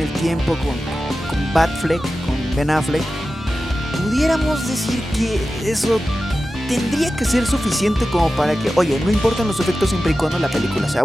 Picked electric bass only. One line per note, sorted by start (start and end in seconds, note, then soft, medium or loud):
0.00 0.14 D1 medium
0.16 0.38 D1 medium
0.39 0.62 C2 medium
0.63 1.07 D1 medium
1.11 1.33 F1 medium
1.34 1.56 G1 medium
1.57 1.80 D1 medium
1.81 2.04 D1 medium
2.05 2.28 F1 medium
2.28 2.51 G1 medium
2.52 2.74 D1 medium
2.76 2.98 C2 medium
3.00 3.22 G1 medium
3.23 3.45 D1 medium
3.47 3.69 E1 medium
3.70 3.92 D1 medium
3.93 4.16 D1 medium
4.18 4.40 C2 medium
4.41 4.64 C2 medium
4.65 4.87 A1 medium
4.88 5.11 F1 medium
5.12 5.35 A1 medium
5.36 5.58 D1 medium
5.59 5.82 D1 medium
5.82 6.05 F1 loud
6.07 6.29 G1 medium
6.31 6.53 D1 medium
6.54 6.76 C2 loud
6.78 7.00 G1 medium
7.03 7.24 D1 medium
7.25 7.47 E1 loud
7.48 7.70 D1 medium
7.72 7.94 D1 medium
7.96 8.18 C2 loud
8.19 8.41 C2 medium
8.43 8.65 A1 medium
8.66 8.88 F1 medium
8.90 9.12 A1 medium
9.14 9.36 D1 medium
9.37 9.59 D1 medium
9.61 9.83 F1 loud
9.84 10.06 G1 medium
10.08 10.30 D1 medium
10.31 10.53 C2 medium
10.55 10.77 G1 medium
10.78 11.00 D1 medium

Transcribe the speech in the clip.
el tiempo, con, con, con Batfleck, con Ben Affleck, pudiéramos decir que eso tendría que ser suficiente como para que, oye, no importan los efectos siempre y cuando la película sea